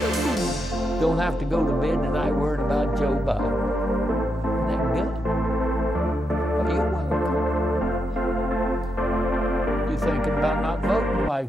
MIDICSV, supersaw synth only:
0, 0, Header, 1, 2, 480
1, 0, Start_track
1, 0, Key_signature, -1, "major"
1, 0, Tempo, 465116
1, 380, Time_signature, 4, 2, 24, 8
1, 11649, End_track
2, 0, Start_track
2, 0, Title_t, "Supersaw synth"
2, 0, Program_c, 0, 81
2, 20, Note_on_c, 0, 53, 89
2, 20, Note_on_c, 0, 57, 81
2, 20, Note_on_c, 0, 62, 80
2, 20, Note_on_c, 0, 69, 83
2, 20, Note_on_c, 0, 72, 96
2, 351, Note_off_c, 0, 53, 0
2, 351, Note_off_c, 0, 57, 0
2, 351, Note_off_c, 0, 62, 0
2, 351, Note_off_c, 0, 69, 0
2, 351, Note_off_c, 0, 72, 0
2, 379, Note_on_c, 0, 57, 85
2, 379, Note_on_c, 0, 60, 76
2, 379, Note_on_c, 0, 65, 81
2, 379, Note_on_c, 0, 72, 81
2, 379, Note_on_c, 0, 77, 97
2, 526, Note_off_c, 0, 57, 0
2, 526, Note_off_c, 0, 60, 0
2, 526, Note_off_c, 0, 65, 0
2, 526, Note_off_c, 0, 72, 0
2, 526, Note_off_c, 0, 77, 0
2, 740, Note_on_c, 0, 57, 76
2, 740, Note_on_c, 0, 60, 71
2, 740, Note_on_c, 0, 65, 73
2, 740, Note_on_c, 0, 72, 72
2, 740, Note_on_c, 0, 77, 87
2, 1071, Note_off_c, 0, 57, 0
2, 1071, Note_off_c, 0, 60, 0
2, 1071, Note_off_c, 0, 65, 0
2, 1071, Note_off_c, 0, 72, 0
2, 1071, Note_off_c, 0, 77, 0
2, 1099, Note_on_c, 0, 60, 85
2, 1099, Note_on_c, 0, 72, 86
2, 1099, Note_on_c, 0, 81, 101
2, 1100, Note_on_c, 0, 57, 88
2, 1100, Note_on_c, 0, 65, 82
2, 1334, Note_off_c, 0, 57, 0
2, 1334, Note_off_c, 0, 60, 0
2, 1334, Note_off_c, 0, 65, 0
2, 1334, Note_off_c, 0, 72, 0
2, 1334, Note_off_c, 0, 81, 0
2, 1579, Note_on_c, 0, 57, 92
2, 1579, Note_on_c, 0, 60, 89
2, 1579, Note_on_c, 0, 65, 83
2, 1579, Note_on_c, 0, 72, 87
2, 1579, Note_on_c, 0, 74, 99
2, 1911, Note_off_c, 0, 57, 0
2, 1911, Note_off_c, 0, 60, 0
2, 1911, Note_off_c, 0, 65, 0
2, 1911, Note_off_c, 0, 72, 0
2, 1911, Note_off_c, 0, 74, 0
2, 1939, Note_on_c, 0, 60, 70
2, 1940, Note_on_c, 0, 57, 83
2, 1940, Note_on_c, 0, 65, 75
2, 1940, Note_on_c, 0, 72, 77
2, 1940, Note_on_c, 0, 74, 90
2, 2271, Note_off_c, 0, 57, 0
2, 2271, Note_off_c, 0, 60, 0
2, 2271, Note_off_c, 0, 65, 0
2, 2271, Note_off_c, 0, 72, 0
2, 2271, Note_off_c, 0, 74, 0
2, 2300, Note_on_c, 0, 55, 90
2, 2300, Note_on_c, 0, 58, 77
2, 2300, Note_on_c, 0, 62, 80
2, 2300, Note_on_c, 0, 70, 78
2, 2300, Note_on_c, 0, 74, 95
2, 2446, Note_off_c, 0, 55, 0
2, 2446, Note_off_c, 0, 58, 0
2, 2446, Note_off_c, 0, 62, 0
2, 2446, Note_off_c, 0, 70, 0
2, 2446, Note_off_c, 0, 74, 0
2, 2660, Note_on_c, 0, 55, 80
2, 2660, Note_on_c, 0, 58, 70
2, 2660, Note_on_c, 0, 62, 69
2, 2660, Note_on_c, 0, 70, 71
2, 2660, Note_on_c, 0, 74, 88
2, 2991, Note_off_c, 0, 55, 0
2, 2991, Note_off_c, 0, 58, 0
2, 2991, Note_off_c, 0, 62, 0
2, 2991, Note_off_c, 0, 70, 0
2, 2991, Note_off_c, 0, 74, 0
2, 3020, Note_on_c, 0, 55, 95
2, 3020, Note_on_c, 0, 58, 84
2, 3020, Note_on_c, 0, 62, 85
2, 3020, Note_on_c, 0, 70, 87
2, 3020, Note_on_c, 0, 77, 98
2, 3254, Note_off_c, 0, 55, 0
2, 3254, Note_off_c, 0, 58, 0
2, 3254, Note_off_c, 0, 62, 0
2, 3254, Note_off_c, 0, 70, 0
2, 3254, Note_off_c, 0, 77, 0
2, 3499, Note_on_c, 0, 55, 97
2, 3499, Note_on_c, 0, 58, 83
2, 3499, Note_on_c, 0, 62, 87
2, 3499, Note_on_c, 0, 70, 86
2, 3499, Note_on_c, 0, 72, 99
2, 3831, Note_off_c, 0, 55, 0
2, 3831, Note_off_c, 0, 58, 0
2, 3831, Note_off_c, 0, 62, 0
2, 3831, Note_off_c, 0, 70, 0
2, 3831, Note_off_c, 0, 72, 0
2, 3860, Note_on_c, 0, 55, 85
2, 3860, Note_on_c, 0, 58, 75
2, 3860, Note_on_c, 0, 62, 73
2, 3860, Note_on_c, 0, 70, 70
2, 3860, Note_on_c, 0, 72, 90
2, 4191, Note_off_c, 0, 55, 0
2, 4191, Note_off_c, 0, 58, 0
2, 4191, Note_off_c, 0, 62, 0
2, 4191, Note_off_c, 0, 70, 0
2, 4191, Note_off_c, 0, 72, 0
2, 4220, Note_on_c, 0, 52, 83
2, 4220, Note_on_c, 0, 57, 77
2, 4220, Note_on_c, 0, 60, 79
2, 4220, Note_on_c, 0, 69, 81
2, 4220, Note_on_c, 0, 72, 103
2, 4366, Note_off_c, 0, 52, 0
2, 4366, Note_off_c, 0, 57, 0
2, 4366, Note_off_c, 0, 69, 0
2, 4366, Note_off_c, 0, 72, 0
2, 4367, Note_off_c, 0, 60, 0
2, 4580, Note_on_c, 0, 52, 76
2, 4580, Note_on_c, 0, 57, 70
2, 4580, Note_on_c, 0, 60, 69
2, 4580, Note_on_c, 0, 69, 70
2, 4580, Note_on_c, 0, 72, 84
2, 4911, Note_off_c, 0, 52, 0
2, 4911, Note_off_c, 0, 57, 0
2, 4911, Note_off_c, 0, 60, 0
2, 4911, Note_off_c, 0, 69, 0
2, 4911, Note_off_c, 0, 72, 0
2, 4940, Note_on_c, 0, 52, 92
2, 4940, Note_on_c, 0, 57, 82
2, 4940, Note_on_c, 0, 60, 89
2, 4940, Note_on_c, 0, 69, 80
2, 4940, Note_on_c, 0, 76, 101
2, 5174, Note_off_c, 0, 52, 0
2, 5174, Note_off_c, 0, 57, 0
2, 5174, Note_off_c, 0, 60, 0
2, 5174, Note_off_c, 0, 69, 0
2, 5174, Note_off_c, 0, 76, 0
2, 5419, Note_on_c, 0, 57, 83
2, 5420, Note_on_c, 0, 52, 91
2, 5420, Note_on_c, 0, 60, 86
2, 5420, Note_on_c, 0, 69, 83
2, 5420, Note_on_c, 0, 72, 104
2, 5751, Note_off_c, 0, 52, 0
2, 5751, Note_off_c, 0, 57, 0
2, 5751, Note_off_c, 0, 60, 0
2, 5751, Note_off_c, 0, 69, 0
2, 5751, Note_off_c, 0, 72, 0
2, 5779, Note_on_c, 0, 69, 76
2, 5780, Note_on_c, 0, 52, 77
2, 5780, Note_on_c, 0, 57, 75
2, 5780, Note_on_c, 0, 60, 73
2, 5780, Note_on_c, 0, 72, 93
2, 6111, Note_off_c, 0, 52, 0
2, 6111, Note_off_c, 0, 57, 0
2, 6111, Note_off_c, 0, 60, 0
2, 6111, Note_off_c, 0, 69, 0
2, 6111, Note_off_c, 0, 72, 0
2, 6140, Note_on_c, 0, 53, 88
2, 6140, Note_on_c, 0, 57, 83
2, 6140, Note_on_c, 0, 62, 82
2, 6140, Note_on_c, 0, 69, 80
2, 6140, Note_on_c, 0, 74, 92
2, 6286, Note_off_c, 0, 53, 0
2, 6286, Note_off_c, 0, 69, 0
2, 6286, Note_off_c, 0, 74, 0
2, 6287, Note_off_c, 0, 57, 0
2, 6287, Note_off_c, 0, 62, 0
2, 6500, Note_on_c, 0, 53, 76
2, 6500, Note_on_c, 0, 57, 68
2, 6500, Note_on_c, 0, 62, 69
2, 6500, Note_on_c, 0, 69, 70
2, 6500, Note_on_c, 0, 74, 83
2, 6831, Note_off_c, 0, 53, 0
2, 6831, Note_off_c, 0, 57, 0
2, 6831, Note_off_c, 0, 62, 0
2, 6831, Note_off_c, 0, 69, 0
2, 6831, Note_off_c, 0, 74, 0
2, 6860, Note_on_c, 0, 53, 89
2, 6860, Note_on_c, 0, 57, 81
2, 6860, Note_on_c, 0, 62, 85
2, 6860, Note_on_c, 0, 69, 89
2, 6860, Note_on_c, 0, 77, 101
2, 7094, Note_off_c, 0, 53, 0
2, 7094, Note_off_c, 0, 57, 0
2, 7094, Note_off_c, 0, 62, 0
2, 7094, Note_off_c, 0, 69, 0
2, 7094, Note_off_c, 0, 77, 0
2, 7340, Note_on_c, 0, 53, 93
2, 7340, Note_on_c, 0, 57, 87
2, 7340, Note_on_c, 0, 62, 85
2, 7340, Note_on_c, 0, 69, 87
2, 7340, Note_on_c, 0, 72, 106
2, 7671, Note_off_c, 0, 53, 0
2, 7671, Note_off_c, 0, 57, 0
2, 7671, Note_off_c, 0, 62, 0
2, 7671, Note_off_c, 0, 69, 0
2, 7671, Note_off_c, 0, 72, 0
2, 7700, Note_on_c, 0, 53, 80
2, 7700, Note_on_c, 0, 57, 76
2, 7700, Note_on_c, 0, 62, 76
2, 7700, Note_on_c, 0, 69, 76
2, 7700, Note_on_c, 0, 72, 90
2, 8031, Note_off_c, 0, 53, 0
2, 8031, Note_off_c, 0, 57, 0
2, 8031, Note_off_c, 0, 62, 0
2, 8031, Note_off_c, 0, 69, 0
2, 8031, Note_off_c, 0, 72, 0
2, 8059, Note_on_c, 0, 57, 90
2, 8059, Note_on_c, 0, 60, 79
2, 8059, Note_on_c, 0, 65, 83
2, 8059, Note_on_c, 0, 72, 81
2, 8059, Note_on_c, 0, 77, 97
2, 8206, Note_off_c, 0, 57, 0
2, 8206, Note_off_c, 0, 60, 0
2, 8206, Note_off_c, 0, 65, 0
2, 8206, Note_off_c, 0, 72, 0
2, 8206, Note_off_c, 0, 77, 0
2, 8420, Note_on_c, 0, 57, 81
2, 8420, Note_on_c, 0, 60, 70
2, 8420, Note_on_c, 0, 65, 73
2, 8420, Note_on_c, 0, 72, 71
2, 8420, Note_on_c, 0, 77, 87
2, 8751, Note_off_c, 0, 57, 0
2, 8751, Note_off_c, 0, 60, 0
2, 8751, Note_off_c, 0, 65, 0
2, 8751, Note_off_c, 0, 72, 0
2, 8751, Note_off_c, 0, 77, 0
2, 8779, Note_on_c, 0, 57, 94
2, 8779, Note_on_c, 0, 60, 86
2, 8779, Note_on_c, 0, 65, 82
2, 8779, Note_on_c, 0, 72, 82
2, 8779, Note_on_c, 0, 81, 101
2, 9014, Note_off_c, 0, 57, 0
2, 9014, Note_off_c, 0, 60, 0
2, 9014, Note_off_c, 0, 65, 0
2, 9014, Note_off_c, 0, 72, 0
2, 9014, Note_off_c, 0, 81, 0
2, 9259, Note_on_c, 0, 57, 97
2, 9259, Note_on_c, 0, 60, 91
2, 9259, Note_on_c, 0, 65, 83
2, 9259, Note_on_c, 0, 72, 85
2, 9259, Note_on_c, 0, 74, 108
2, 9591, Note_off_c, 0, 57, 0
2, 9591, Note_off_c, 0, 60, 0
2, 9591, Note_off_c, 0, 65, 0
2, 9591, Note_off_c, 0, 72, 0
2, 9591, Note_off_c, 0, 74, 0
2, 9619, Note_on_c, 0, 57, 82
2, 9619, Note_on_c, 0, 60, 77
2, 9619, Note_on_c, 0, 65, 74
2, 9619, Note_on_c, 0, 72, 75
2, 9619, Note_on_c, 0, 74, 90
2, 9951, Note_off_c, 0, 57, 0
2, 9951, Note_off_c, 0, 60, 0
2, 9951, Note_off_c, 0, 65, 0
2, 9951, Note_off_c, 0, 72, 0
2, 9951, Note_off_c, 0, 74, 0
2, 9979, Note_on_c, 0, 58, 81
2, 9979, Note_on_c, 0, 62, 82
2, 9980, Note_on_c, 0, 55, 94
2, 9980, Note_on_c, 0, 70, 86
2, 9980, Note_on_c, 0, 74, 96
2, 10126, Note_off_c, 0, 55, 0
2, 10126, Note_off_c, 0, 58, 0
2, 10126, Note_off_c, 0, 62, 0
2, 10126, Note_off_c, 0, 70, 0
2, 10126, Note_off_c, 0, 74, 0
2, 10339, Note_on_c, 0, 55, 76
2, 10339, Note_on_c, 0, 62, 76
2, 10339, Note_on_c, 0, 74, 87
2, 10340, Note_on_c, 0, 58, 73
2, 10340, Note_on_c, 0, 70, 72
2, 10671, Note_off_c, 0, 55, 0
2, 10671, Note_off_c, 0, 58, 0
2, 10671, Note_off_c, 0, 62, 0
2, 10671, Note_off_c, 0, 70, 0
2, 10671, Note_off_c, 0, 74, 0
2, 10699, Note_on_c, 0, 55, 91
2, 10699, Note_on_c, 0, 58, 87
2, 10699, Note_on_c, 0, 62, 79
2, 10699, Note_on_c, 0, 70, 85
2, 10699, Note_on_c, 0, 77, 97
2, 10934, Note_off_c, 0, 55, 0
2, 10934, Note_off_c, 0, 58, 0
2, 10934, Note_off_c, 0, 62, 0
2, 10934, Note_off_c, 0, 70, 0
2, 10934, Note_off_c, 0, 77, 0
2, 11179, Note_on_c, 0, 55, 97
2, 11179, Note_on_c, 0, 58, 86
2, 11179, Note_on_c, 0, 62, 86
2, 11179, Note_on_c, 0, 70, 84
2, 11179, Note_on_c, 0, 72, 108
2, 11511, Note_off_c, 0, 55, 0
2, 11511, Note_off_c, 0, 58, 0
2, 11511, Note_off_c, 0, 62, 0
2, 11511, Note_off_c, 0, 70, 0
2, 11511, Note_off_c, 0, 72, 0
2, 11538, Note_on_c, 0, 55, 83
2, 11538, Note_on_c, 0, 58, 76
2, 11538, Note_on_c, 0, 70, 77
2, 11538, Note_on_c, 0, 72, 93
2, 11539, Note_on_c, 0, 62, 77
2, 11649, Note_off_c, 0, 55, 0
2, 11649, Note_off_c, 0, 58, 0
2, 11649, Note_off_c, 0, 62, 0
2, 11649, Note_off_c, 0, 70, 0
2, 11649, Note_off_c, 0, 72, 0
2, 11649, End_track
0, 0, End_of_file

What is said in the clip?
Don't have to go to bed tonight worrying about Joe Biden. Isn't that good? Oh, you're welcome. You're thinking about not voting right